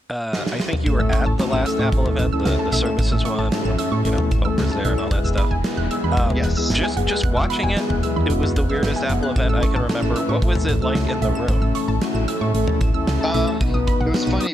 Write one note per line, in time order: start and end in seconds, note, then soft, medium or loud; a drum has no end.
0.33 snare medium
0.47 snare medium
0.60 snare medium
0.73 mid tom loud
0.86 0.98 A1 loud
0.86 1.32 A3 medium
0.86 1.32 C#4 medium
0.86 1.32 E4 medium
0.86 1.32 A4 loud
0.86 0.94 E7 medium
0.86 kick loud
0.86 closed hi-hat medium
1.00 1.11 A1 medium
1.00 1.07 E6 medium
1.13 1.21 C#6 medium
1.13 kick medium
1.13 closed hi-hat medium
1.26 1.38 A1 loud
1.26 1.34 A5 medium
1.39 1.62 A3 medium
1.39 1.62 C#4 medium
1.39 1.62 E4 medium
1.39 1.62 F#4 medium
1.39 snare loud
1.39 closed hi-hat medium
1.53 1.64 A1 medium
1.53 1.61 E7 medium
1.66 1.89 A3 medium
1.66 1.89 C#4 medium
1.66 1.89 E4 medium
1.66 1.89 A4 loud
1.66 1.74 E6 medium
1.66 closed hi-hat medium
1.79 1.91 A2 medium
1.79 1.87 C#6 medium
1.92 2.04 A1 loud
1.92 2.27 A3 medium
1.92 2.27 C#4 medium
1.92 2.27 E4 medium
1.92 2.27 A4 medium
1.92 kick medium
1.92 closed hi-hat medium
2.06 mid tom medium
2.19 2.31 A1 loud
2.19 2.27 E7 medium
2.19 closed hi-hat medium
2.32 2.67 A3 medium
2.32 2.67 C#4 medium
2.32 2.67 E4 medium
2.32 2.67 A4 loud
2.32 2.40 E6 medium
2.45 2.57 C#2 medium
2.45 snare loud
2.45 closed hi-hat medium
2.59 2.67 A5 medium
2.72 2.84 B1 medium
2.72 2.95 A3 medium
2.72 2.95 C#4 medium
2.72 2.95 E4 medium
2.72 2.95 A4 medium
2.72 2.80 E5 medium
2.72 closed hi-hat medium
2.85 2.93 E7 medium
2.99 3.10 A1 loud
2.99 3.45 A3 medium
2.99 3.45 C#4 medium
2.99 3.45 E4 medium
2.99 3.45 A4 loud
2.99 3.07 E7 loud
2.99 kick loud
2.99 closed hi-hat medium
3.12 3.23 A1 loud
3.12 3.20 E6 medium
3.25 3.33 C#6 medium
3.25 closed hi-hat medium
3.38 3.50 A1 medium
3.38 3.46 A5 medium
3.52 3.75 A3 medium
3.52 3.75 C#4 medium
3.52 3.75 E4 medium
3.52 3.75 A4 medium
3.52 snare loud
3.52 closed hi-hat medium
3.65 3.77 A1 medium
3.65 3.73 E7 medium
3.78 4.01 A3 medium
3.78 4.01 C#4 medium
3.78 4.01 E4 medium
3.78 4.01 A4 medium
3.78 3.86 E6 medium
3.78 closed hi-hat medium
3.92 4.03 A2 loud
3.92 3.99 C#6 medium
4.05 4.16 A1 loud
4.05 4.39 A3 medium
4.05 4.39 C#4 medium
4.05 4.39 E4 medium
4.05 4.39 A4 medium
4.05 closed hi-hat medium
4.18 mid tom medium
4.31 4.43 A1 loud
4.31 4.39 E7 medium
4.31 kick loud
4.31 closed hi-hat medium
4.45 4.79 A3 medium
4.45 4.79 C#4 medium
4.45 4.79 E4 medium
4.45 4.79 A4 medium
4.45 4.53 E6 medium
4.58 4.69 C#2 medium
4.58 snare loud
4.58 closed hi-hat medium
4.71 4.79 A5 medium
4.84 4.96 B1 medium
4.84 5.08 A3 medium
4.84 5.08 C#4 medium
4.84 5.08 E4 medium
4.84 5.08 A4 loud
4.84 4.93 E5 medium
4.84 closed hi-hat medium
4.98 5.06 E7 loud
5.11 5.23 E1 loud
5.11 5.57 G#3 medium
5.11 5.57 G#4 medium
5.11 5.19 F#6 loud
5.11 kick loud
5.11 closed hi-hat medium
5.24 5.36 E1 loud
5.24 5.32 E6 medium
5.38 5.45 B5 medium
5.38 kick medium
5.38 closed hi-hat medium
5.51 5.62 E1 loud
5.51 5.59 G#5 loud
5.64 5.87 G#3 medium
5.64 5.87 B3 medium
5.64 5.87 E4 medium
5.64 5.87 G#4 medium
5.64 snare loud
5.64 closed hi-hat medium
5.77 5.89 E1 medium
5.77 5.85 F#6 medium
5.91 6.14 G#3 medium
5.91 6.14 B3 medium
5.91 6.14 E4 medium
5.91 6.14 G#4 loud
5.91 5.99 E6 medium
5.91 closed hi-hat medium
6.04 6.15 E2 medium
6.04 6.12 B5 medium
6.17 6.29 E1 loud
6.17 6.52 G#3 medium
6.17 6.52 B3 medium
6.17 6.52 E4 medium
6.17 6.52 G#4 medium
6.17 kick medium
6.17 closed hi-hat medium
6.30 mid tom medium
6.43 6.55 E1 loud
6.43 6.52 F#6 medium
6.43 closed hi-hat medium
6.57 6.92 G#3 medium
6.57 6.92 B3 medium
6.57 6.92 E4 medium
6.57 6.92 G#4 loud
6.57 6.65 E6 medium
6.70 6.82 G#1 medium
6.70 snare loud
6.70 closed hi-hat medium
6.83 6.91 G#5 medium
6.97 7.08 F#1 medium
6.97 7.20 G#3 medium
6.97 7.20 B3 medium
6.97 7.20 E4 medium
6.97 7.20 G#4 medium
6.97 7.05 F#5 medium
6.97 closed hi-hat medium
7.10 7.18 F#6 loud
7.23 7.35 E1 loud
7.23 7.69 B3 medium
7.23 7.69 E4 medium
7.23 7.69 F#4 loud
7.23 7.31 F#6 loud
7.23 kick loud
7.23 closed hi-hat medium
7.37 7.48 E1 loud
7.37 7.45 E6 medium
7.50 7.58 B5 medium
7.50 closed hi-hat medium
7.63 7.75 E1 loud
7.63 7.71 G#5 medium
7.77 8.00 G#3 medium
7.77 8.00 B3 medium
7.77 8.00 E4 medium
7.77 8.00 G#4 loud
7.77 snare loud
7.77 closed hi-hat medium
7.90 8.01 E1 medium
7.90 7.98 F#6 medium
7.90 mid tom medium
8.03 8.26 G#3 medium
8.03 8.26 B3 medium
8.03 8.26 E4 medium
8.03 8.26 G#4 medium
8.03 8.11 E6 medium
8.03 closed hi-hat medium
8.16 8.28 E2 loud
8.16 8.24 B5 medium
8.30 8.41 E1 loud
8.30 8.64 G#3 medium
8.30 8.64 B3 medium
8.30 8.64 E4 medium
8.30 8.64 F#4 medium
8.30 closed hi-hat medium
8.43 mid tom medium
8.56 8.68 E1 loud
8.56 8.64 F#6 medium
8.56 kick medium
8.56 closed hi-hat medium
8.69 9.04 G#3 medium
8.69 9.04 B3 medium
8.69 9.04 E4 medium
8.69 9.04 B4 loud
8.69 8.77 E6 medium
8.83 8.94 G#1 medium
8.83 snare loud
8.83 closed hi-hat medium
8.96 9.04 G#5 medium
9.09 9.21 F#1 medium
9.09 9.32 G#3 medium
9.09 9.32 B3 medium
9.09 9.32 E4 medium
9.09 9.32 G#4 medium
9.09 9.17 F#5 medium
9.09 closed hi-hat medium
9.23 9.30 F#6 loud
9.36 9.47 A1 loud
9.36 9.82 A3 medium
9.36 9.82 C#4 medium
9.36 9.82 E4 medium
9.36 9.82 A4 loud
9.36 9.44 E7 loud
9.36 kick loud
9.36 closed hi-hat medium
9.49 9.61 A1 medium
9.49 9.57 E6 medium
9.63 9.70 C#6 medium
9.63 kick medium
9.63 closed hi-hat medium
9.76 9.87 A1 loud
9.76 9.84 A5 medium
9.89 10.12 A3 medium
9.89 10.12 C#4 medium
9.89 10.12 E4 medium
9.89 10.12 A4 medium
9.89 snare loud
9.89 closed hi-hat medium
10.02 10.14 A1 medium
10.02 10.10 E7 medium
10.16 10.39 A3 medium
10.16 10.39 C#4 medium
10.16 10.39 E4 medium
10.16 10.39 B4 loud
10.16 10.23 E6 medium
10.16 closed hi-hat medium
10.29 10.40 A2 loud
10.29 10.37 C#6 medium
10.42 10.54 A1 loud
10.42 10.77 A3 medium
10.42 10.77 C#4 medium
10.42 10.77 E4 medium
10.42 10.77 A4 medium
10.42 kick medium
10.42 closed hi-hat medium
10.55 mid tom medium
10.69 10.80 A1 loud
10.69 10.77 E7 medium
10.69 closed hi-hat medium
10.82 11.17 A3 medium
10.82 11.17 C#4 medium
10.82 11.17 E4 medium
10.82 11.17 A4 loud
10.82 10.90 E6 medium
10.95 11.07 C#2 medium
10.95 snare loud
10.95 closed hi-hat medium
11.09 11.16 A5 medium
11.22 11.33 B1 medium
11.22 11.45 A3 medium
11.22 11.45 C#4 medium
11.22 11.45 E4 medium
11.22 11.45 A4 loud
11.22 11.30 E5 medium
11.22 closed hi-hat medium
11.35 11.43 E7 loud
11.48 11.60 A1 loud
11.48 11.94 A3 medium
11.48 11.94 C#4 medium
11.48 11.94 E4 medium
11.48 11.94 A4 medium
11.48 11.56 E7 loud
11.48 kick loud
11.48 closed hi-hat medium
11.61 11.73 A1 loud
11.61 11.70 E6 medium
11.75 11.83 C#6 medium
11.75 closed hi-hat medium
11.88 12.00 A1 medium
11.88 11.96 A5 medium
12.01 12.24 A3 medium
12.01 12.24 C#4 medium
12.01 12.24 E4 medium
12.01 12.24 F#4 loud
12.01 snare loud
12.01 closed hi-hat medium
12.15 12.26 A1 medium
12.15 12.23 E7 medium
12.28 12.51 A3 medium
12.28 12.51 C#4 medium
12.28 12.51 E4 medium
12.28 12.51 A4 loud
12.28 12.36 E6 medium
12.28 closed hi-hat medium
12.41 12.53 A2 loud
12.41 12.49 C#6 medium
12.54 12.66 A1 loud
12.54 12.89 A3 medium
12.54 12.89 C#4 medium
12.54 12.89 E4 medium
12.54 12.89 A4 medium
12.54 closed hi-hat medium
12.68 mid tom medium
12.81 12.93 A1 loud
12.81 12.89 E7 medium
12.81 kick loud
12.81 closed hi-hat medium
12.94 13.29 A3 medium
12.94 13.29 C#4 medium
12.94 13.29 E4 medium
12.94 13.29 A4 loud
12.94 13.02 E6 medium
13.07 13.19 C#2 loud
13.07 snare loud
13.07 closed hi-hat medium
13.21 13.29 A5 medium
13.34 13.46 B1 medium
13.34 13.57 A3 medium
13.34 13.57 C#4 medium
13.34 13.57 E4 medium
13.34 13.57 A4 loud
13.34 13.42 E5 medium
13.34 closed hi-hat medium
13.47 13.55 E7 loud
13.61 13.72 B1 loud
13.61 14.07 B3 medium
13.61 14.07 D#4 medium
13.61 14.07 F#4 medium
13.61 13.68 D#7 loud
13.61 kick loud
13.61 closed hi-hat medium
13.74 13.86 B1 medium
13.74 13.82 D#6 medium
13.87 13.95 B5 medium
13.87 kick medium
13.87 closed hi-hat medium
14.01 14.12 B1 loud
14.01 14.08 F#5 medium
14.14 14.37 B3 medium
14.14 14.37 D#4 medium
14.14 14.37 F#4 medium
14.14 14.37 B4 medium
14.14 snare loud
14.14 closed hi-hat medium
14.27 14.39 B1 medium
14.27 14.35 D#7 medium
14.40 14.47 B3 medium
14.40 14.47 D#4 medium
14.40 14.47 F#4 medium
14.40 14.47 B4 medium
14.40 14.47 D#6 medium
14.40 closed hi-hat medium